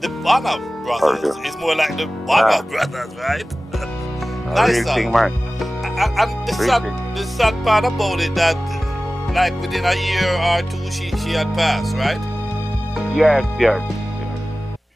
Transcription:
Already playing: G3
0.04 D#2 A#2 D#3 G3 A#3 D#4 G4 A#4
0.52 A#3 D#4 A4
0.99 G4
1.45 F#4
1.88 F#1 F#2 E3 F#3 A#3 C#4 E4 F#4, snare
1.93 A#4
2.36 high tom
2.82 mid tom
3.28 floor tom
3.51 floor tom
3.73 B1 B2 D#3 F#3 B3 D#4 F#4 B4 D#5 F#5 D#6, kick, crash
4.20 F#3 B3 D#4 F#4 B4, ride
4.44 B1
4.67 snare, ride
5.13 B1, ride
5.36 kick
5.59 F#3 B3 D#4 F#4 A#4 D#5, ride
6.06 B1 G#4, kick, ride
6.51 F#3 B3 D#4 F#4 B4, snare, ride
6.98 ride
7.20 ride
7.43 F#1 F#3 A#3 C#4 F#4 A#4 C#5 C#6, kick, ride
7.90 ride
8.13 F#1
8.35 G#4, snare, ride
8.82 F#1 G#4, kick, ride
9.28 F#3 A#3 C#4 F#4 A#4 C#5, kick, ride
9.75 F#1 A#4, ride
10.19 F#3 C#4 F#4 A#4, snare, ride
10.67 ride
11.11 G#1 G#2 D#3 G#3 B3 D#4 G#4 A#4 D#5 G#5 D#6, kick, ride
11.20 D#5
11.59 ride
11.82 G#1
12.04 G#4, snare, ride
12.27 ride
12.51 G#1, ride
12.74 kick
12.96 G#3 B3 D#4 G#4 A#4 D#5, ride
13.44 G#1 G#4, kick, ride
13.89 G#3 B3 D#4 G#4, snare, ride
14.36 ride

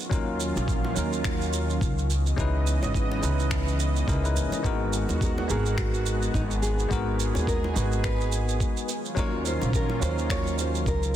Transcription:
Already playing: D#3 F#3 C#4 F4
0.09 D#2 F#3 C#4 D#4 F4 A#4, kick, shaker
0.40 shaker
0.56 A#1, high bongo, shaker
0.68 kick, shaker
0.85 high bongo
0.94 D#2 F#3 C#4 D#4 F4 A#4, shaker
1.13 shaker
1.24 finger snap, kick, shaker
1.41 shaker
1.53 shaker
1.70 shaker
1.81 C#2, kick, shaker
1.98 shaker
2.08 C#3 E3 B3 D#5, shaker
2.26 shaker
2.36 C#2 G#3 C#4 D#4 E4, kick, shaker
2.40 B4
2.67 shaker
2.82 G#1, high bongo, shaker
2.94 kick, shaker
3.12 high bongo
3.21 C#2 G#3 C#4 D#4 E4 B4, shaker
3.39 shaker
3.51 finger snap, kick, shaker
3.68 shaker
3.80 shaker
3.96 shaker
4.07 C#2 G#3 C#4 D#4 E4 A#4, kick, shaker
4.23 G#3 C#4 D#4 E4 B4, shaker
4.36 G#1, shaker
4.52 high bongo, shaker
4.63 G#1 G#3 B3 D#4 F#4 A#4, kick, shaker
4.93 shaker
5.09 D#2, high bongo, shaker
5.21 A#4, kick, shaker
5.38 high bongo
5.47 G#1 G#3 B3 D#4 F#4 G#4 A#4, shaker
5.66 shaker
5.78 F#4, finger snap, kick, shaker
5.94 shaker
6.06 shaker
6.22 shaker
6.34 G#1 D#4, kick, shaker
6.51 shaker
6.62 G#4, shaker
6.79 shaker
6.89 G#1 G#3 B3 D#4 F#4 G#4 A#4, kick, shaker
7.20 shaker
7.35 D#2, high bongo, shaker
7.47 A#4, kick, shaker
7.64 high bongo
7.73 G#1 G#3 B3 D#4 F#4 B4, shaker
7.92 shaker
8.04 B4, finger snap, kick, shaker
8.21 shaker
8.32 shaker
8.49 shaker
8.60 kick, shaker
8.77 shaker
8.88 D#3 F#3 C#4 F4, shaker
9.05 shaker
9.15 D#2 F#3 C#4 D#4 F4 A#4, kick, shaker
9.19 C#5
9.46 C5, shaker
9.62 A#1, high bongo, shaker
9.73 A#4, kick, shaker
9.89 high bongo
9.99 D#2 F#3 C#4 D#4 F4 A#4 C5, shaker
10.18 shaker
10.30 C#5, finger snap, kick, shaker
10.47 shaker
10.59 C5, shaker
10.75 shaker
10.86 C#2 A#4, kick, shaker
11.03 shaker

